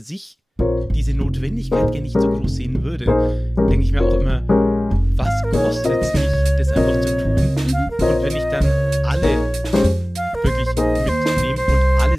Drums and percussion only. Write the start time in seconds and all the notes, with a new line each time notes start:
5.53 open hi-hat
5.84 closed hi-hat
6.03 open hi-hat
6.15 snare, open hi-hat
6.33 kick
6.46 closed hi-hat
6.76 open hi-hat
7.07 closed hi-hat
7.38 open hi-hat
7.57 snare
7.68 closed hi-hat
7.99 open hi-hat
8.30 closed hi-hat
8.61 open hi-hat
8.92 closed hi-hat
9.11 open hi-hat
9.23 open hi-hat
9.54 closed hi-hat
9.64 snare
9.73 snare, open hi-hat
9.84 open hi-hat
10.15 closed hi-hat
10.46 open hi-hat
10.77 closed hi-hat
10.95 open hi-hat
11.07 open hi-hat
11.26 snare
11.38 closed hi-hat
11.56 open hi-hat
11.69 open hi-hat
11.99 closed hi-hat